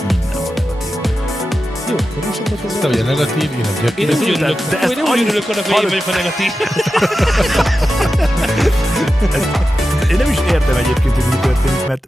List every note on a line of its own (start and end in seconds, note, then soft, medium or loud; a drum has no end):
0.00 1.01 A2 medium
0.00 1.50 C#3 medium
0.00 1.01 B3 medium
0.00 1.50 B3 medium
0.00 1.02 C#4 medium
0.00 1.02 E4 medium
0.00 5.26 E4 medium
0.00 1.02 A4 medium
0.00 5.26 A4 medium
0.00 riser medium
0.10 0.23 E3 medium
0.10 0.24 B3 medium
0.10 0.23 A4 medium
0.10 kick loud
0.10 snare soft
0.10 closed hi-hat soft
0.10 shaker medium
0.22 0.40 C#5 medium
0.22 open hi-hat medium
0.22 shaker soft
0.34 0.54 E3 medium
0.34 0.54 B3 medium
0.34 0.54 C#4 medium
0.34 0.54 A4 medium
0.34 0.54 C#5 medium
0.34 open hi-hat loud
0.45 0.53 B4 medium
0.45 closed hi-hat soft
0.45 shaker medium
0.57 0.66 E3 medium
0.57 0.66 B3 medium
0.57 0.66 C#4 medium
0.57 0.66 A4 medium
0.57 0.65 B4 medium
0.57 0.66 C#5 medium
0.57 kick loud
0.57 snare medium
0.57 closed hi-hat medium
0.57 shaker medium
0.69 0.83 E3 medium
0.69 0.83 B3 medium
0.69 0.83 C#4 medium
0.69 0.83 A4 medium
0.69 0.83 C#5 medium
0.69 closed hi-hat soft
0.69 shaker soft
0.81 0.88 A4 medium
0.81 open hi-hat loud
0.93 1.13 E3 medium
0.93 1.13 B3 medium
0.93 1.13 C#4 medium
0.93 1.13 A4 medium
0.93 1.00 A4 medium
0.93 1.13 C#5 medium
0.93 closed hi-hat medium
0.93 shaker medium
1.04 1.25 A2 medium
1.04 1.25 B3 medium
1.04 1.25 C#4 medium
1.04 1.25 E4 medium
1.04 1.26 A4 medium
1.04 kick loud
1.04 snare medium
1.04 closed hi-hat medium
1.04 shaker medium
1.16 1.37 E3 medium
1.16 1.37 B3 medium
1.16 1.37 C#4 medium
1.16 1.37 A4 medium
1.16 1.37 C#5 loud
1.16 closed hi-hat soft
1.16 shaker soft
1.28 1.49 B3 medium
1.28 1.49 C#4 medium
1.28 1.49 E4 medium
1.28 1.49 A4 medium
1.28 open hi-hat loud
1.40 1.49 E3 medium
1.40 1.49 B3 medium
1.40 1.49 C#4 medium
1.40 1.57 F#4 medium
1.40 1.49 A4 medium
1.40 1.49 B4 loud
1.40 closed hi-hat medium
1.40 shaker medium
1.51 2.90 D3 medium
1.51 3.39 D3 medium
1.51 1.84 E3 medium
1.51 5.26 F#3 medium
1.51 2.90 A3 medium
1.51 1.84 A3 medium
1.51 1.84 D4 medium
1.51 2.91 D4 medium
1.51 2.91 E4 medium
1.51 1.84 F#4 medium
1.51 2.91 F#4 medium
1.51 1.84 D5 medium
1.51 kick loud
1.51 snare medium
1.51 closed hi-hat soft
1.51 shaker soft
1.64 closed hi-hat soft
1.64 shaker soft
1.75 open hi-hat loud
1.87 1.97 E3 medium
1.87 1.97 A3 medium
1.87 1.97 D4 medium
1.87 1.97 F#4 medium
1.87 1.97 E5 medium
1.87 closed hi-hat medium
1.87 shaker medium
1.99 2.12 F#4 medium
1.99 2.12 E5 loud
1.99 kick loud
1.99 snare medium
1.99 closed hi-hat medium
1.99 shaker medium
2.11 2.18 A4 medium
2.11 closed hi-hat soft
2.11 shaker soft
2.23 2.43 E3 medium
2.23 2.43 A3 medium
2.23 2.43 D4 medium
2.23 2.43 F#4 medium
2.23 2.30 A4 medium
2.23 2.43 D5 loud
2.23 open hi-hat loud
2.34 2.52 A4 medium
2.34 closed hi-hat soft
2.34 shaker medium
2.46 2.55 E3 medium
2.46 2.55 A3 medium
2.46 2.55 D4 medium
2.46 2.55 F#4 medium
2.46 2.55 D5 loud
2.46 kick loud
2.46 snare medium
2.46 closed hi-hat medium
2.46 shaker medium
2.58 2.72 E3 medium
2.58 2.72 A3 medium
2.58 2.71 D4 medium
2.58 2.71 F#4 medium
2.58 2.72 D5 medium
2.58 closed hi-hat soft
2.58 shaker soft
2.70 3.36 F#4 medium
2.70 open hi-hat loud
2.82 3.03 E3 medium
2.82 3.02 A3 medium
2.82 3.02 D4 medium
2.82 3.02 F#4 medium
2.82 3.03 D5 medium
2.82 closed hi-hat medium
2.82 shaker medium
2.93 3.14 D3 medium
2.93 3.14 A3 medium
2.93 3.14 D4 medium
2.93 3.14 E4 medium
2.93 3.15 F#4 medium
2.93 kick loud
2.93 snare medium
2.93 closed hi-hat medium
2.93 shaker medium
3.05 3.26 E3 medium
3.05 3.26 A3 medium
3.05 3.26 D4 medium
3.05 3.26 F#4 medium
3.05 3.26 D5 loud
3.05 closed hi-hat soft
3.05 shaker soft
3.17 3.38 A3 medium
3.17 3.38 D4 medium
3.17 3.38 E4 medium
3.17 3.38 F#4 medium
3.17 open hi-hat loud
3.29 3.38 E3 medium
3.29 3.38 A3 medium
3.29 3.38 D4 medium
3.29 3.38 F#4 medium
3.29 3.38 B4 loud
3.29 closed hi-hat medium
3.29 shaker medium
3.39 7.15 C#3 medium
3.39 3.73 E3 medium
3.39 4.33 A3 medium
3.39 4.33 C#4 medium
3.39 4.34 E4 medium
3.39 4.34 F#4 medium
3.39 kick loud
3.39 snare medium
3.39 closed hi-hat soft
3.39 shaker medium
3.53 closed hi-hat soft
3.53 shaker soft
3.64 snare medium
3.64 open hi-hat loud
3.76 3.86 E3 medium
3.76 3.86 A3 medium
3.76 3.86 C#4 medium
3.76 3.86 F#4 medium
3.76 3.86 E5 medium
3.76 closed hi-hat soft
3.76 shaker medium
3.88 4.01 E3 medium
3.88 4.01 A3 medium
3.88 4.01 C#4 medium
3.88 4.01 F#4 medium
3.88 4.01 E5 medium
3.88 kick loud
3.88 snare medium
3.88 closed hi-hat medium
3.88 shaker medium
4.00 open hi-hat medium
4.00 shaker soft
4.12 4.32 E3 medium
4.12 4.32 A3 medium
4.12 4.32 C#4 medium
4.12 4.32 F#4 medium
4.12 4.32 C#5 medium
4.12 snare medium
4.12 open hi-hat loud
4.24 closed hi-hat medium
4.24 shaker medium
4.34 4.68 E3 medium
4.34 5.27 A3 medium
4.34 4.68 A3 medium
4.34 5.28 C#4 medium
4.34 4.68 C#4 medium
4.34 5.28 E4 medium
4.34 4.68 F#4 medium
4.34 5.28 F#4 medium
4.34 4.68 C#5 medium
4.34 kick loud
4.34 snare medium
4.34 closed hi-hat medium
4.34 shaker medium
4.47 closed hi-hat soft
4.47 shaker soft
4.59 snare medium
4.59 open hi-hat loud
4.71 4.81 E3 medium
4.71 4.81 A3 medium
4.71 4.81 C#4 medium
4.71 4.81 F#4 medium
4.71 4.81 E5 medium
4.71 closed hi-hat medium
4.71 shaker medium
4.83 kick loud
4.83 snare medium
4.83 closed hi-hat medium
4.83 shaker medium
4.94 closed hi-hat soft
4.94 shaker soft
5.06 5.27 E3 medium
5.06 5.27 A3 medium
5.06 5.27 C#4 medium
5.06 5.27 F#4 medium
5.06 5.27 C#5 medium
5.06 snare medium
5.06 open hi-hat loud
5.18 closed hi-hat soft
5.18 shaker medium
5.28 5.62 F3 medium
5.28 5.74 G#3 medium
5.28 5.62 G#3 medium
5.28 7.17 G#3 medium
5.28 5.75 C#4 medium
5.28 5.62 C#4 medium
5.28 5.62 F4 medium
5.28 7.17 F4 medium
5.28 5.75 F4 medium
5.28 7.17 G#4 medium
5.28 5.62 C#5 medium
5.28 kick loud
5.28 snare medium
5.28 closed hi-hat soft
5.28 shaker medium
5.42 snare medium
5.42 closed hi-hat soft
5.42 shaker soft
5.54 snare medium
5.54 open hi-hat loud
5.65 5.75 F3 medium
5.65 5.75 G#3 medium
5.65 5.75 C#4 medium
5.65 5.75 F4 medium
5.65 5.75 F5 medium
5.65 snare medium
5.65 closed hi-hat medium
5.65 shaker medium
5.76 6.10 F3 medium
5.76 6.22 G#3 medium
5.76 6.10 G#3 medium
5.76 6.22 C#4 medium
5.76 6.10 C#4 medium
5.76 6.10 F4 medium
5.76 6.22 F4 medium
5.76 6.10 C#5 medium
5.76 kick loud
5.76 snare medium
5.76 closed hi-hat soft
5.76 shaker medium
5.89 snare medium
5.89 closed hi-hat soft
5.89 shaker soft
6.01 snare loud
6.01 open hi-hat loud
6.12 6.22 F3 medium
6.12 6.22 G#3 medium
6.12 6.22 C#4 medium
6.12 6.22 F4 medium
6.12 6.22 F5 medium
6.12 snare medium
6.12 closed hi-hat medium
6.12 shaker medium
7.19 7.52 A1 loud
7.19 9.06 C#3 medium
7.19 7.51 E3 medium
7.19 7.51 B3 medium
7.19 9.06 B3 medium
7.19 7.51 C#4 medium
7.19 9.06 E4 medium
7.19 10.93 A4 medium
7.19 7.51 A4 medium
7.19 7.51 C#5 medium
7.19 kick loud
7.19 cross-stick medium
7.19 closed hi-hat medium
7.19 crash loud
7.19 impact medium
7.19 shaker medium
7.31 closed hi-hat soft
7.31 shaker soft
7.42 open hi-hat loud
7.54 7.64 A1 loud
7.54 7.64 E3 medium
7.54 7.64 B3 medium
7.54 7.64 C#4 medium
7.54 7.64 A4 medium
7.54 7.64 E5 medium
7.54 7.64 E5 loud
7.54 closed hi-hat medium
7.54 shaker medium
7.66 7.87 A1 medium
7.66 7.79 E3 medium
7.66 7.79 B3 medium
7.66 7.79 C#4 medium
7.66 7.79 A4 medium
7.66 7.79 E5 loud
7.66 kick loud
7.66 clap loud
7.66 closed hi-hat medium
7.66 shaker medium
7.78 open hi-hat medium
7.78 shaker soft
7.89 8.11 A1 loud
7.89 8.10 E3 medium
7.89 8.10 B3 medium
7.89 8.10 C#4 medium
7.89 8.10 A4 medium
7.89 8.10 C#5 loud
7.89 open hi-hat loud
8.02 closed hi-hat medium
8.02 shaker medium
8.13 8.23 A1 loud
8.13 8.22 E3 medium
8.13 8.22 C#4 medium
8.13 8.22 A4 medium
8.13 8.22 C#5 loud
8.13 kick loud
8.13 closed hi-hat medium
8.13 shaker medium
8.25 8.46 A1 loud
8.25 8.38 E3 medium
8.25 8.38 B3 medium
8.25 8.38 C#4 medium
8.25 8.38 A4 medium
8.25 8.38 C#5 medium
8.25 closed hi-hat soft
8.25 shaker soft
8.37 open hi-hat loud
8.49 8.70 A1 medium
8.49 8.69 E3 medium
8.49 8.69 B3 medium
8.49 8.69 C#4 medium
8.49 8.69 A4 medium
8.49 8.69 C#5 medium
8.49 cross-stick medium
8.49 closed hi-hat medium
8.49 shaker medium
8.60 kick loud
8.60 clap loud
8.60 closed hi-hat medium
8.60 shaker medium
8.72 8.94 A1 loud
8.72 8.93 E3 loud
8.72 8.93 B3 medium
8.72 8.93 C#4 medium
8.72 8.93 A4 medium
8.72 8.93 C#5 loud
8.72 closed hi-hat soft
8.72 shaker soft
8.84 open hi-hat loud
8.96 9.05 A2 loud
8.96 9.05 E3 medium
8.96 9.05 B3 medium
8.96 9.05 C#4 medium
8.96 9.05 A4 medium
8.96 9.05 B4 loud
8.96 closed hi-hat medium
8.96 shaker medium
9.08 9.41 D2 loud
9.08 10.95 D3 medium
9.08 9.40 E3 medium
9.08 11.88 F#3 medium
9.08 9.40 A3 medium
9.08 9.40 D4 medium
9.08 11.88 E4 medium
9.08 9.40 F#4 medium
9.08 9.40 D5 medium
9.08 kick loud
9.08 cross-stick medium
9.08 closed hi-hat soft
9.08 shaker medium
9.20 closed hi-hat soft
9.20 shaker soft
9.31 open hi-hat loud
9.43 9.53 D2 medium
9.43 9.53 E3 medium
9.43 9.53 A3 medium
9.43 9.53 D4 medium
9.43 9.53 F#4 medium
9.43 9.53 E5 medium
9.43 closed hi-hat medium
9.43 shaker medium
9.55 9.76 D2 medium
9.55 9.68 E5 loud
9.55 kick loud
9.55 clap loud
9.55 closed hi-hat medium
9.55 shaker medium
9.67 closed hi-hat soft
9.67 shaker soft
9.78 10.00 D2 loud
9.78 9.99 E3 medium
9.78 9.99 A3 medium
9.78 9.99 D4 medium
9.78 9.99 F#4 medium
9.78 9.99 D5 loud
9.78 open hi-hat loud
9.90 closed hi-hat medium
9.90 shaker medium
10.02 10.12 D2 loud
10.02 10.11 E3 medium
10.02 10.11 A3 medium
10.02 10.11 D4 medium
10.02 10.11 F#4 medium
10.02 10.11 D5 loud
10.02 10.11 D5 medium
10.02 kick loud
10.02 closed hi-hat medium
10.02 shaker medium
10.14 10.35 D2 medium
10.14 10.27 E3 medium
10.14 10.27 A3 medium
10.14 10.27 D4 medium
10.14 10.27 F#4 medium
10.14 10.27 D5 loud
10.14 10.27 D5 medium
10.14 closed hi-hat soft
10.14 shaker soft
10.26 open hi-hat loud
10.37 10.59 D2 loud
10.37 10.58 E3 medium
10.37 10.58 A3 medium
10.37 10.58 D4 medium
10.37 10.58 F#4 medium
10.37 10.58 D5 medium
10.37 cross-stick medium
10.37 closed hi-hat medium
10.37 shaker medium
10.49 kick loud
10.49 clap loud
10.49 closed hi-hat medium
10.49 shaker medium
10.61 10.82 D2 medium
10.61 10.82 E3 medium
10.61 10.82 A3 medium
10.61 10.82 D4 medium
10.61 10.82 F#4 medium
10.61 10.82 D5 loud
10.61 closed hi-hat soft
10.61 shaker soft
10.73 open hi-hat loud
10.85 10.94 D2 loud
10.85 10.94 E3 medium
10.85 10.94 A3 medium
10.85 10.94 D4 medium
10.85 10.94 F#4 medium
10.85 10.94 B4 medium
10.85 10.94 B4 loud
10.85 closed hi-hat medium
10.85 shaker medium
10.96 11.30 F#2 loud
10.96 11.88 C#3 medium
10.96 11.29 E3 medium
10.96 11.29 A3 medium
10.96 11.29 C#4 medium
10.96 11.29 F#4 medium
10.96 11.88 A4 medium
10.96 11.29 C#5 medium
10.96 kick loud
10.96 cross-stick medium
10.96 closed hi-hat soft
10.96 shaker medium
11.09 closed hi-hat soft
11.09 shaker soft
11.20 open hi-hat loud
11.32 11.42 F#2 loud
11.32 11.42 E3 medium
11.32 11.42 A3 medium
11.32 11.42 C#4 medium
11.32 11.42 F#4 medium
11.32 11.42 E5 medium
11.32 11.42 E5 loud
11.32 closed hi-hat medium
11.32 shaker medium
11.44 11.65 F#2 medium
11.44 11.57 E3 loud
11.44 11.57 E5 loud
11.44 kick loud
11.44 clap loud
11.44 closed hi-hat medium
11.44 shaker medium
11.56 open hi-hat medium
11.56 shaker soft
11.67 11.88 F#2 loud
11.67 11.88 E3 medium
11.67 11.88 A3 medium
11.67 11.88 C#4 medium
11.67 11.88 F#4 medium
11.67 11.88 C#5 loud
11.67 open hi-hat loud
11.79 closed hi-hat medium
11.79 shaker medium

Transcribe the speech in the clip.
Mindenhol negatív vagy. Jó, akkor mostantól kezdve Te a vagy negatív, én egy Én gyökér. De úgy Zoltán, örülök, de ezt én úgy annyi- örülök annak, hogy én vagyok a negatív. Ezt, tehát én nem is értem egyébként, hogy mi történik, mert,